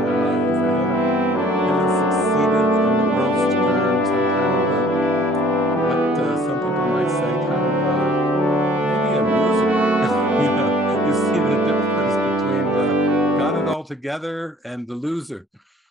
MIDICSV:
0, 0, Header, 1, 6, 480
1, 0, Start_track
1, 0, Key_signature, 1, "major"
1, 0, Tempo, 878477
1, 1701, Time_signature, 4, 2, 24, 8
1, 4573, Tempo, 858369
1, 7573, End_track
2, 0, Start_track
2, 0, Title_t, "Cornet"
2, 0, Program_c, 0, 56
2, 23, Note_on_c, 0, 64, 74
2, 740, Note_on_c, 0, 62, 76
2, 748, Note_off_c, 0, 64, 0
2, 1693, Note_off_c, 0, 62, 0
2, 1697, Note_on_c, 0, 62, 73
2, 2662, Note_on_c, 0, 64, 69
2, 2670, Note_off_c, 0, 62, 0
2, 2908, Note_on_c, 0, 62, 80
2, 2916, Note_off_c, 0, 64, 0
2, 3142, Note_on_c, 0, 67, 69
2, 3150, Note_off_c, 0, 62, 0
2, 3310, Note_off_c, 0, 67, 0
2, 3381, Note_on_c, 0, 66, 66
2, 3929, Note_off_c, 0, 66, 0
2, 4098, Note_on_c, 0, 66, 75
2, 4348, Note_on_c, 0, 67, 72
2, 4357, Note_off_c, 0, 66, 0
2, 4588, Note_on_c, 0, 69, 66
2, 4597, Note_off_c, 0, 67, 0
2, 5061, Note_off_c, 0, 69, 0
2, 5066, Note_on_c, 0, 69, 64
2, 5525, Note_off_c, 0, 69, 0
2, 5539, Note_on_c, 0, 67, 66
2, 6014, Note_on_c, 0, 66, 77
2, 6023, Note_off_c, 0, 67, 0
2, 6257, Note_on_c, 0, 64, 68
2, 6266, Note_off_c, 0, 66, 0
2, 6970, Note_on_c, 0, 62, 63
2, 6978, Note_off_c, 0, 64, 0
2, 7441, Note_off_c, 0, 62, 0
2, 7444, Note_on_c, 0, 69, 74
2, 7573, Note_off_c, 0, 69, 0
2, 7573, End_track
3, 0, Start_track
3, 0, Title_t, "Trumpet"
3, 0, Program_c, 1, 56
3, 22, Note_on_c, 1, 59, 67
3, 191, Note_off_c, 1, 59, 0
3, 261, Note_on_c, 1, 59, 66
3, 495, Note_off_c, 1, 59, 0
3, 503, Note_on_c, 1, 60, 75
3, 743, Note_on_c, 1, 62, 78
3, 752, Note_off_c, 1, 60, 0
3, 981, Note_off_c, 1, 62, 0
3, 984, Note_on_c, 1, 60, 69
3, 1223, Note_on_c, 1, 62, 82
3, 1231, Note_off_c, 1, 60, 0
3, 2183, Note_off_c, 1, 62, 0
3, 2185, Note_on_c, 1, 64, 76
3, 2653, Note_off_c, 1, 64, 0
3, 2664, Note_on_c, 1, 62, 75
3, 2898, Note_off_c, 1, 62, 0
3, 2908, Note_on_c, 1, 60, 65
3, 3139, Note_off_c, 1, 60, 0
3, 3144, Note_on_c, 1, 59, 76
3, 3459, Note_off_c, 1, 59, 0
3, 3617, Note_on_c, 1, 57, 82
3, 4089, Note_on_c, 1, 60, 72
3, 4098, Note_off_c, 1, 57, 0
3, 4570, Note_off_c, 1, 60, 0
3, 4574, Note_on_c, 1, 62, 74
3, 5045, Note_off_c, 1, 62, 0
3, 5055, Note_on_c, 1, 64, 80
3, 5287, Note_off_c, 1, 64, 0
3, 5295, Note_on_c, 1, 66, 82
3, 5525, Note_off_c, 1, 66, 0
3, 5534, Note_on_c, 1, 62, 87
3, 6001, Note_off_c, 1, 62, 0
3, 6014, Note_on_c, 1, 64, 72
3, 6248, Note_on_c, 1, 62, 80
3, 6257, Note_off_c, 1, 64, 0
3, 6961, Note_off_c, 1, 62, 0
3, 6964, Note_on_c, 1, 67, 72
3, 7207, Note_on_c, 1, 66, 74
3, 7216, Note_off_c, 1, 67, 0
3, 7449, Note_off_c, 1, 66, 0
3, 7452, Note_on_c, 1, 64, 87
3, 7573, Note_off_c, 1, 64, 0
3, 7573, End_track
4, 0, Start_track
4, 0, Title_t, "French horn"
4, 0, Program_c, 2, 60
4, 0, Note_on_c, 2, 59, 78
4, 746, Note_on_c, 2, 57, 71
4, 754, Note_off_c, 2, 59, 0
4, 1232, Note_on_c, 2, 62, 65
4, 1240, Note_off_c, 2, 57, 0
4, 1467, Note_off_c, 2, 62, 0
4, 1471, Note_on_c, 2, 60, 69
4, 1710, Note_on_c, 2, 59, 78
4, 1718, Note_off_c, 2, 60, 0
4, 2185, Note_off_c, 2, 59, 0
4, 2192, Note_on_c, 2, 59, 68
4, 2657, Note_off_c, 2, 59, 0
4, 2670, Note_on_c, 2, 59, 68
4, 3135, Note_off_c, 2, 59, 0
4, 3151, Note_on_c, 2, 59, 70
4, 3463, Note_off_c, 2, 59, 0
4, 3621, Note_on_c, 2, 62, 68
4, 5060, Note_on_c, 2, 60, 62
4, 5069, Note_off_c, 2, 62, 0
4, 5530, Note_off_c, 2, 60, 0
4, 5533, Note_on_c, 2, 59, 77
4, 6019, Note_on_c, 2, 62, 68
4, 6028, Note_off_c, 2, 59, 0
4, 6494, Note_off_c, 2, 62, 0
4, 6499, Note_on_c, 2, 62, 58
4, 6975, Note_on_c, 2, 59, 67
4, 6984, Note_off_c, 2, 62, 0
4, 7453, Note_off_c, 2, 59, 0
4, 7457, Note_on_c, 2, 60, 85
4, 7573, Note_off_c, 2, 60, 0
4, 7573, End_track
5, 0, Start_track
5, 0, Title_t, "Trombone"
5, 0, Program_c, 3, 57
5, 0, Note_on_c, 3, 50, 93
5, 232, Note_off_c, 3, 50, 0
5, 258, Note_on_c, 3, 52, 91
5, 729, Note_off_c, 3, 52, 0
5, 741, Note_on_c, 3, 54, 100
5, 1213, Note_off_c, 3, 54, 0
5, 1215, Note_on_c, 3, 57, 106
5, 1696, Note_on_c, 3, 55, 89
5, 1704, Note_off_c, 3, 57, 0
5, 1817, Note_off_c, 3, 55, 0
5, 1820, Note_on_c, 3, 52, 75
5, 1935, Note_on_c, 3, 54, 89
5, 1944, Note_off_c, 3, 52, 0
5, 2173, Note_off_c, 3, 54, 0
5, 2176, Note_on_c, 3, 55, 84
5, 2412, Note_on_c, 3, 54, 97
5, 2420, Note_off_c, 3, 55, 0
5, 2544, Note_on_c, 3, 50, 80
5, 2552, Note_off_c, 3, 54, 0
5, 2657, Note_on_c, 3, 52, 94
5, 2665, Note_off_c, 3, 50, 0
5, 3373, Note_on_c, 3, 50, 94
5, 3382, Note_off_c, 3, 52, 0
5, 3609, Note_off_c, 3, 50, 0
5, 3612, Note_on_c, 3, 54, 88
5, 3850, Note_on_c, 3, 52, 79
5, 3858, Note_off_c, 3, 54, 0
5, 4085, Note_off_c, 3, 52, 0
5, 4089, Note_on_c, 3, 54, 87
5, 4411, Note_off_c, 3, 54, 0
5, 4566, Note_on_c, 3, 54, 89
5, 4794, Note_off_c, 3, 54, 0
5, 4812, Note_on_c, 3, 57, 102
5, 5513, Note_off_c, 3, 57, 0
5, 5527, Note_on_c, 3, 59, 102
5, 5644, Note_off_c, 3, 59, 0
5, 5657, Note_on_c, 3, 57, 81
5, 5709, Note_off_c, 3, 57, 0
5, 5773, Note_on_c, 3, 55, 83
5, 6016, Note_on_c, 3, 57, 80
5, 6024, Note_off_c, 3, 55, 0
5, 6495, Note_on_c, 3, 55, 92
5, 6503, Note_off_c, 3, 57, 0
5, 6721, Note_off_c, 3, 55, 0
5, 6724, Note_on_c, 3, 55, 84
5, 6960, Note_off_c, 3, 55, 0
5, 6963, Note_on_c, 3, 50, 99
5, 7437, Note_off_c, 3, 50, 0
5, 7447, Note_on_c, 3, 52, 84
5, 7573, Note_off_c, 3, 52, 0
5, 7573, End_track
6, 0, Start_track
6, 0, Title_t, "Tuba"
6, 0, Program_c, 4, 58
6, 0, Note_on_c, 4, 43, 74
6, 742, Note_on_c, 4, 42, 73
6, 751, Note_off_c, 4, 43, 0
6, 1704, Note_off_c, 4, 42, 0
6, 1707, Note_on_c, 4, 43, 72
6, 3147, Note_on_c, 4, 40, 63
6, 3155, Note_off_c, 4, 43, 0
6, 3467, Note_off_c, 4, 40, 0
6, 3620, Note_on_c, 4, 38, 79
6, 5056, Note_on_c, 4, 42, 70
6, 5064, Note_off_c, 4, 38, 0
6, 5530, Note_on_c, 4, 43, 70
6, 5538, Note_off_c, 4, 42, 0
6, 7447, Note_off_c, 4, 43, 0
6, 7451, Note_on_c, 4, 43, 73
6, 7573, Note_off_c, 4, 43, 0
6, 7573, End_track
0, 0, End_of_file